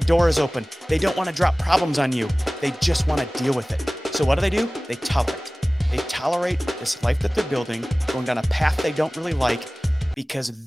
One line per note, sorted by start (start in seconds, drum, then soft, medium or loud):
0.01 kick loud
0.01 closed hi-hat medium
0.01 ride medium
0.01 cabasa medium
0.19 kick loud
0.19 closed hi-hat medium
0.19 open hi-hat medium
0.29 snare soft
0.37 snare loud
0.37 closed hi-hat loud
0.37 ride medium
0.37 cabasa medium
0.46 snare soft
0.54 closed hi-hat medium
0.54 ride medium
0.64 closed hi-hat soft
0.72 closed hi-hat medium
0.72 ride medium
0.72 cabasa medium
0.81 snare soft
0.81 closed hi-hat soft
0.81 cabasa soft
0.89 kick medium
0.89 closed hi-hat medium
0.89 ride medium
0.99 snare soft
0.99 cabasa medium
1.07 snare loud
1.07 closed hi-hat medium
1.07 ride medium
1.07 cabasa medium
1.16 snare medium
1.16 closed hi-hat soft
1.24 open hi-hat medium
1.24 ride medium
1.24 cabasa soft
1.34 closed hi-hat soft
1.34 ride soft
1.41 kick loud
1.41 closed hi-hat loud
1.41 ride medium
1.41 cabasa medium
1.59 kick medium
1.59 closed hi-hat medium
1.59 ride medium
1.69 snare soft
1.76 snare loud
1.76 closed hi-hat medium
1.76 ride medium
1.76 cabasa medium
1.87 snare soft
1.95 snare soft
1.95 closed hi-hat medium
1.95 ride medium
2.04 closed hi-hat soft
2.12 closed hi-hat loud
2.12 ride medium
2.12 cabasa medium
2.21 snare soft
2.21 closed hi-hat soft
2.21 cabasa soft
2.29 kick loud
2.29 closed hi-hat medium
2.29 ride medium
2.39 snare soft
2.39 cabasa medium
2.46 snare loud
2.46 closed hi-hat loud
2.46 ride medium
2.46 cabasa medium
2.56 snare soft
2.56 closed hi-hat soft
2.65 snare loud
2.65 open hi-hat medium
2.65 ride medium
2.65 cabasa soft
2.73 snare medium
2.73 closed hi-hat soft
2.82 kick loud
2.82 snare soft
2.82 closed hi-hat loud
2.82 ride medium
2.82 cabasa medium
2.92 snare loud
2.92 ride medium
3.00 kick loud
3.00 snare medium
3.00 closed hi-hat medium
3.08 snare soft
3.08 snare medium
3.08 ride medium
3.17 snare loud
3.17 closed hi-hat loud
3.17 ride medium
3.17 cabasa medium
3.27 snare soft
3.35 snare loud
3.35 snare soft
3.35 closed hi-hat medium
3.35 ride medium
3.44 snare loud
3.44 closed hi-hat soft
3.44 ride medium
3.52 closed hi-hat loud
3.52 ride medium
3.52 cabasa medium
3.61 snare soft
3.61 closed hi-hat soft
3.61 cabasa soft
3.70 kick medium
3.70 closed hi-hat medium
3.70 ride medium
3.70 cabasa soft
3.79 snare soft
3.79 cabasa medium
3.87 snare loud
3.87 closed hi-hat loud
3.87 ride medium
3.87 cabasa medium
3.97 closed hi-hat soft
4.05 snare medium
4.05 open hi-hat medium
4.05 ride medium
4.05 cabasa soft
4.15 snare loud
4.15 snare soft
4.15 closed hi-hat soft
4.23 kick loud
4.23 closed hi-hat loud
4.23 ride medium
4.23 cabasa soft
4.40 kick medium
4.40 closed hi-hat medium
4.40 ride medium
4.50 snare soft
4.57 snare loud
4.57 closed hi-hat loud
4.57 ride medium
4.57 cabasa soft
4.66 snare soft
4.75 snare soft
4.75 closed hi-hat medium
4.75 ride medium
4.85 closed hi-hat soft
4.93 closed hi-hat loud
4.93 ride medium
4.93 cabasa medium
5.02 snare soft
5.02 snare medium
5.02 closed hi-hat soft
5.02 cabasa soft
5.10 kick loud
5.10 closed hi-hat medium
5.10 ride medium
5.19 snare soft
5.19 cabasa medium
5.27 snare loud
5.27 closed hi-hat loud
5.27 ride medium
5.27 cabasa soft
5.37 snare soft
5.37 closed hi-hat soft
5.45 open hi-hat medium
5.45 ride medium
5.45 cabasa soft
5.55 closed hi-hat soft
5.63 kick loud
5.63 closed hi-hat loud
5.63 ride medium
5.63 cabasa soft
5.80 kick loud
5.80 closed hi-hat medium
5.80 open hi-hat medium
5.89 snare soft
5.98 snare loud
5.98 closed hi-hat medium
5.98 ride medium
5.98 cabasa soft
6.07 snare soft
6.16 closed hi-hat medium
6.16 ride medium
6.25 closed hi-hat soft
6.33 closed hi-hat loud
6.33 ride medium
6.33 cabasa medium
6.42 snare soft
6.42 closed hi-hat soft
6.42 cabasa soft
6.51 kick medium
6.51 closed hi-hat medium
6.51 ride medium
6.60 snare soft
6.60 cabasa medium
6.67 snare loud
6.67 closed hi-hat loud
6.67 ride medium
6.67 cabasa soft
6.77 snare medium
6.77 closed hi-hat soft
6.86 open hi-hat medium
6.86 ride medium
6.86 cabasa soft
6.94 closed hi-hat soft
6.94 ride soft
7.03 kick loud
7.03 closed hi-hat medium
7.03 ride medium
7.03 cabasa soft
7.21 kick medium
7.21 closed hi-hat medium
7.21 ride medium
7.29 snare soft
7.38 snare loud
7.38 closed hi-hat medium
7.38 ride medium
7.38 cabasa soft
7.48 snare soft
7.56 snare soft
7.56 snare medium
7.56 closed hi-hat medium
7.56 ride medium
7.65 closed hi-hat soft
7.73 closed hi-hat loud
7.73 ride loud
7.73 cabasa medium
7.83 snare soft
7.83 snare medium
7.83 closed hi-hat soft
7.83 cabasa soft
7.91 kick loud
7.91 closed hi-hat medium
7.91 ride medium
8.00 snare soft
8.00 cabasa medium
8.07 snare loud
8.07 closed hi-hat medium
8.07 ride loud
8.07 cabasa soft
8.17 snare soft
8.17 closed hi-hat soft
8.26 open hi-hat medium
8.26 ride medium
8.26 cabasa soft
8.36 closed hi-hat soft
8.44 kick loud
8.44 closed hi-hat medium
8.44 ride medium
8.44 cabasa soft
8.61 kick loud
8.61 closed hi-hat medium
8.61 open hi-hat medium
8.71 snare soft
8.78 snare loud
8.78 closed hi-hat medium
8.78 ride loud
8.78 cabasa soft
8.88 snare soft
8.96 closed hi-hat medium
8.96 ride medium
9.06 closed hi-hat soft
9.14 closed hi-hat medium
9.14 ride medium
9.14 cabasa medium
9.23 snare soft
9.23 closed hi-hat soft
9.23 cabasa soft
9.31 kick medium
9.31 closed hi-hat medium
9.31 ride medium
9.41 snare soft
9.41 cabasa medium
9.49 snare loud
9.49 closed hi-hat medium
9.49 ride loud
9.49 cabasa soft
9.58 snare medium
9.58 closed hi-hat soft
9.66 open hi-hat medium
9.66 ride medium
9.66 cabasa soft
9.76 closed hi-hat soft
9.76 ride soft
9.84 kick loud
9.84 closed hi-hat medium
9.84 ride medium
9.84 cabasa medium
10.01 kick medium
10.01 closed hi-hat medium
10.01 ride medium
10.11 snare soft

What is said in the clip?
door is open. They don't want to drop problems on you. They just want to deal with it. So, what do they do? They tolerate. They tolerate this life that they're building, going down a path they don't really like because